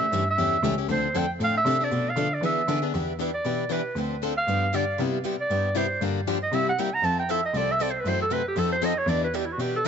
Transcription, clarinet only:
0.00 0.26 E5 loud
0.31 0.76 E5 medium
0.92 1.19 C5 medium
1.18 1.31 G5 medium
1.44 1.56 F5 medium
1.58 1.86 E5 loud
1.84 2.11 D5 medium
2.09 2.35 F5 medium
2.34 2.44 D5 medium
2.46 2.82 E5 medium
3.34 3.74 D5 medium
3.72 3.97 B4 medium
4.38 4.77 F5 loud
4.75 5.00 D5 medium
5.41 5.79 D5 medium
5.77 6.02 C5 medium
6.43 6.56 D#5 medium
6.55 6.68 E5 medium
6.69 6.82 F#5 loud
6.80 6.96 G5 medium
6.94 7.06 A#5 loud
7.05 7.19 A5 medium
7.19 7.32 G5 medium
7.31 7.45 E5 medium
7.45 7.59 D#5 medium
7.57 7.73 D5 medium
7.72 7.84 E5 loud
7.82 7.92 D5 medium
7.91 8.01 C5 medium
8.00 8.10 B4 medium
8.09 8.21 C5 medium
8.22 8.34 A4 medium
8.33 8.47 B4 medium
8.48 8.61 G4 medium
8.59 8.72 A4 medium
8.73 8.86 C5 loud
8.85 9.00 D#5 medium
8.99 9.11 C#5 medium
9.09 9.23 D5 medium
9.24 9.37 B4 medium
9.36 9.47 G4 medium
9.45 9.54 E4 medium
9.53 9.63 F#4 medium
9.61 9.75 G4 medium
9.76 9.87 A4 medium

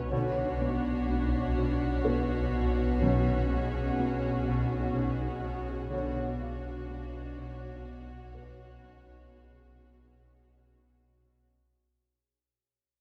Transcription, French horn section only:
0.11 0.48 D3 soft
0.11 0.48 C#5 soft
3.01 3.38 F#3 medium
3.01 3.38 C#4 medium
5.91 6.28 D3 medium
5.91 6.29 C#5 medium
8.83 9.20 F#3 soft
8.83 9.20 C#4 soft

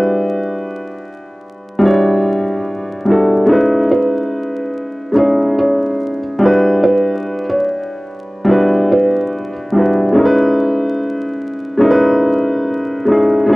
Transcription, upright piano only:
0.00 1.07 G3 medium
0.00 1.07 D4 medium
0.00 1.08 E4 medium
0.00 1.09 F#4 medium
0.00 1.10 B4 loud
1.79 2.73 G3 medium
1.79 2.73 D4 medium
1.79 2.74 E4 medium
1.84 2.75 F#4 medium
1.84 2.76 C#5 loud
3.05 3.38 G3 medium
3.05 3.39 D4 medium
3.05 3.40 E4 medium
3.10 3.40 F#4 medium
3.10 3.41 A4 medium
3.46 4.69 G#3 medium
3.46 4.70 C#4 medium
3.46 4.71 D#4 medium
3.51 4.71 E4 medium
3.51 4.72 B4 loud
5.12 6.06 G#3 medium
5.12 6.06 C#4 medium
5.12 6.07 D#4 medium
5.17 6.08 E4 medium
5.17 6.09 G#4 medium
6.39 7.74 G3 medium
6.39 7.75 D4 medium
6.39 7.76 E4 medium
6.44 7.76 F#4 medium
6.44 7.77 B4 loud
8.44 9.39 G3 medium
8.44 9.39 D4 medium
8.44 9.40 E4 medium
8.49 9.41 F#4 medium
8.49 9.42 B4 medium
9.72 10.05 G3 medium
9.72 10.06 D4 medium
9.72 10.06 E4 medium
9.77 10.07 F#4 medium
9.77 10.08 B4 medium
10.12 11.36 G#3 medium
10.12 11.37 C#4 medium
10.12 11.37 D#4 medium
10.17 11.38 E4 medium
10.17 10.24 A#4 medium
10.25 11.42 B4 loud
11.78 12.72 G#3 medium
11.78 12.73 C#4 medium
11.78 12.73 D#4 medium
11.82 12.74 E4 medium
11.82 11.90 A#4 medium
11.91 12.78 B4 loud
13.05 13.38 G#3 medium
13.05 13.39 C#4 medium
13.05 13.39 D#4 medium
13.10 13.40 E4 medium
13.10 13.41 G#4 medium
13.46 13.56 G#3 medium
13.46 13.56 C#4 medium
13.46 13.56 D#4 medium
13.51 13.56 E4 medium
13.51 13.56 G#4 loud

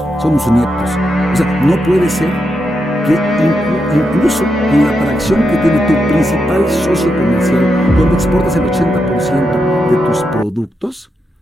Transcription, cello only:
0.02 1.99 F#3 medium
1.97 2.62 G#3 medium
2.63 3.96 G#3 loud
3.94 5.27 A3 loud
5.26 6.59 G#3 loud
6.58 8.53 F#3 loud
8.54 9.21 F#3 medium
9.20 10.43 E3 medium

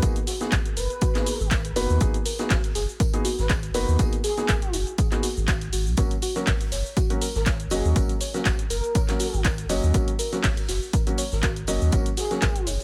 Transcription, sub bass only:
0.02 0.13 G#1 loud
0.52 0.62 G#1 medium
0.77 0.87 F#1 loud
1.40 1.72 G#1 medium
1.76 1.86 F#1 medium
1.90 1.98 D#2 loud
2.01 2.11 G#1 loud
2.50 2.61 G#1 medium
2.75 2.85 F#1 loud
3.38 3.70 G#1 medium
3.74 3.85 F#1 medium
3.88 3.96 D#2 loud
3.99 4.09 G#1 loud
4.49 4.59 G#1 medium
4.74 4.84 F#1 loud
5.37 5.68 G#1 medium
5.73 5.88 G#1 loud
5.86 5.95 B1 medium
5.98 6.08 G#1 loud
6.47 6.57 G#1 medium
6.72 6.82 F#1 loud
7.35 7.67 G#1 medium
7.71 7.81 F#1 medium
7.85 7.93 D#2 loud
7.96 8.06 G#1 loud
8.46 8.56 G#1 medium
8.70 8.81 F#1 loud
9.33 9.65 G#1 medium
9.69 9.80 F#1 medium
9.83 9.92 D#2 loud
9.94 10.05 G#1 loud
10.44 10.54 G#1 medium
10.69 10.79 F#1 loud
11.32 11.63 G#1 medium
11.68 11.78 F#1 medium
11.81 11.90 D#2 loud
11.93 12.03 G#1 loud
12.42 12.52 G#1 medium
12.67 12.77 F#1 loud

